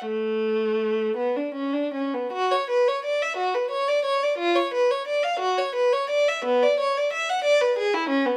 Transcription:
\new Staff \with { instrumentName = "Violin" } { \time 6/8 \key a \major \tempo 4. = 59 a4. b16 d'16 cis'16 d'16 cis'16 b16 | \key b \dorian fis'16 cis''16 b'16 cis''16 d''16 e''16 fis'16 b'16 cis''16 d''16 cis''16 d''16 | eis'16 cis''16 b'16 cis''16 d''16 eis''16 fis'16 cis''16 b'16 cis''16 d''16 e''16 | b16 d''16 cis''16 d''16 e''16 fis''16 d''16 b'16 gis'16 e'16 cis'16 b16 | }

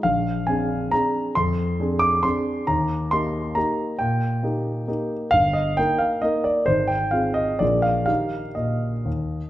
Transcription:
\new Staff \with { instrumentName = "Grand piano" } { \time 3/4 \key ees \major \tempo 4 = 134 << { f''4 aes''4 bes''4 | c'''4. d'''8 c'''4 | bes''4 c'''4 bes''4 | g''2~ g''8 r8 |
f''8 ees''8 g''8 f''8 ees''8 d''8 | c''8 g''8 f''8 ees''8 d''8 f''8 | f''4 ees''2 | } \\ { bes,,4 <c' d' aes'>4 <c' d' aes'>4 | f,4 <c' d' aes'>4 <c' d' aes'>4 | ees,4 <bes ees' g'>4 <bes ees' g'>4 | bes,4 <bes ees' g'>4 <bes ees' g'>4 |
g,,4 <bes ees' bes'>4 <bes ees' bes'>4 | aes,,4 <c' f' aes'>4 <bes,, bes f' aes'>4 | <ees ees' g'>4 bes,4 ees,4 | } >> }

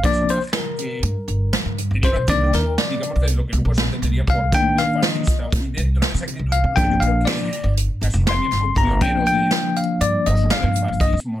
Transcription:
<<
  \new Staff \with { instrumentName = "Tine electric piano" } { \time 9/8 \key c \minor \tempo 4. = 80 d''8 c''8 bes'2~ bes'8 r8 c''8 | d''8 bes'8 d''4 r2 f''8 | g''8 f''8 ees''4 r2 f''8 | g''8 f''8 d''4 r4 c'''4 bes''8 |
g''8 g''4 f''8 d''8 ees''8 f''4 ees''8 | }
  \new Staff \with { instrumentName = "Tine electric piano" } { \time 9/8 \key c \minor <f bes d'>8 r1 | <ees bes d'>8 r1 | <ees bes d'>4. r2. | <f bes d'>4. r2. |
<f bes d'>1~ <f bes d'>8 | }
  \new Staff \with { instrumentName = "Upright bass" } { \clef bass \time 9/8 \key c \minor r2 g,16 r16 g,,8 r16 g,8 g,,8 b,,16 | c,8 ees,8 r8. c,8 r16 c,16 bes,,8 r16 c,8 c,8 | r2 c16 r16 c,8 r16 c8 c,8 c16 | g,,8 bes,,8 r8. g,,8 r16 g,,16 f,,8 r16 g,,8 g,,8 |
r2 g,16 r16 g,,8 r16 g,8 g,,8 g,16 | }
  \new DrumStaff \with { instrumentName = "Drums" } \drummode { \time 9/8 <hh bd>8 hh8 <hh sn>8 hh8 hh8 hh8 <hh sn>8 hh8 <hh bd sn>8 | <hh bd>8 <hh sn>8 <hh sn>8 hh8 hh8 hh8 <hh sn>8 hh8 <hh bd>8 | <hh bd>8 <hh sn>8 <hh sn>8 <hh bd>8 <hh bd>8 hh8 <hh sn>8 hh8 hh8 | <hh bd>8 hh8 <hh sn>8 hh8 hh8 hh8 <hh sn>8 <hh sn>8 <hh bd>8 |
<hh bd>8 hh8 <hh sn>8 hh8 hh8 hh8 <hh sn>8 hh8 <hh bd>8 | }
>>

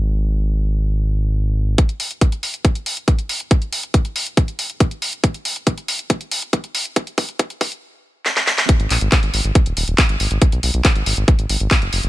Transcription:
<<
  \new Staff \with { instrumentName = "Analog synth bass" } { \clef bass \time 4/4 \key gis \minor \tempo 4 = 139 gis,,1 | r1 | r1 | r1 |
r1 | r16 gis,,16 ais,,16 gis,,16 r16 gis,,16 gis,,16 gis,,16 r16 dis,,16 dis,,16 dis,,16 r16 gis,,16 gis,,16 gis,,16 | r16 b,,16 b,,16 b,,16 r16 gis,,16 gis,,16 gis,,16 r16 gis,,16 gis,,16 gis,,16 r16 fis,,16 fis,,16 fis,,16 | }
  \new DrumStaff \with { instrumentName = "Drums" } \drummode { \time 4/4 r4 r4 r4 r4 | <hh bd>16 hh16 hho16 hh16 <hh bd>16 hh16 hho16 hh16 <hh bd>16 hh16 hho16 hh16 <hh bd>16 hh16 hho16 hh16 | <hh bd>16 hh16 hho16 hh16 <hh bd>16 hh16 hho16 hh16 <hh bd>16 hh16 hho16 hh16 <hh bd>16 hh16 hho16 hh16 | <hh bd>16 hh16 hho16 hh16 <hh bd>16 hh16 hho16 hh16 <hh bd>16 hh16 hho16 hh16 <hh bd>16 hh16 hho16 hh16 |
<hh bd>16 hh16 <hho bd>16 hh16 <hh bd>16 hh16 <hho bd>16 hh16 r4 sn16 sn16 sn16 sn16 | <hh bd>16 hh16 <hc hho>16 hh16 <hc hh bd>16 hh16 hho16 hh16 <hh bd>16 hh16 hho16 hh16 <hc hh bd>16 hh16 hho16 hh16 | <hh bd>16 hh16 hho16 hh16 <hc hh bd>16 hh16 hho16 hh16 <hh bd>16 hh16 hho16 hh16 <hc hh bd>16 hh16 hho16 hh16 | }
>>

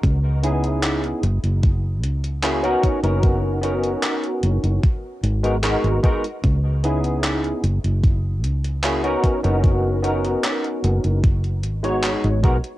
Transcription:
<<
  \new Staff \with { instrumentName = "Tine electric piano" } { \time 4/4 \key b \major \tempo 4 = 75 r8 <b cis' dis' e' gis'>4 r4. <ais cis' e' fis' gis'>16 <b cis' dis' fis' ais'>8 <b cis' dis' fis' ais'>16~ | <b cis' dis' fis' ais'>8 <b cis' dis' fis' ais'>4. r8. <gis b dis' fis' ais'>16 <gis b dis' fis' ais'>8 <gis b dis' fis' ais'>16 r16 | r8 <b cis' dis' e' gis'>4 r4. <ais cis' e' fis' gis'>16 <b cis' dis' fis' ais'>8 <b cis' dis' fis' ais'>16~ | <b cis' dis' fis' ais'>8 <b cis' dis' fis' ais'>4. r8. <gis b dis' fis' cis''>8. <gis b dis' fis' ais'>16 r16 | }
  \new Staff \with { instrumentName = "Fingered electric bass" } { \clef bass \time 4/4 \key b \major cis,4~ cis,16 r16 fis,,16 fis,,8. cis,4 r16 fis,,16~ | fis,,4 r8 fis,,16 fis,,16 r8 gis,,8. gis,,16 r8 | cis,4~ cis,16 r16 fis,,16 fis,,8. cis,4 r16 fis,,16~ | fis,,4 r8 fis,,16 fis,,8. gis,,8. gis,,16 b,,16 r16 | }
  \new DrumStaff \with { instrumentName = "Drums" } \drummode { \time 4/4 <hh bd>8 hh16 hh16 <hc hh>16 hh16 hh16 hh16 <hh bd>8 hh16 hh16 <hc hh>16 hh16 <hh bd>16 hh16 | <hh bd>8 hh16 hh16 <hc hh>16 hh16 hh16 hh16 <hh bd>8 hh16 hh16 <hc hh>16 hh16 <hh bd>16 hh16 | <hh bd>8 hh16 hh16 <hc hh>16 hh16 hh16 hh16 <hh bd>8 hh16 hh16 <hc hh>16 hh16 <hh bd>16 hh16 | <hh bd>8 hh16 hh16 <hc hh>16 hh16 hh16 hh16 <hh bd>16 hh16 hh16 hh16 <hc hh>16 hh16 <hh bd>16 hh16 | }
>>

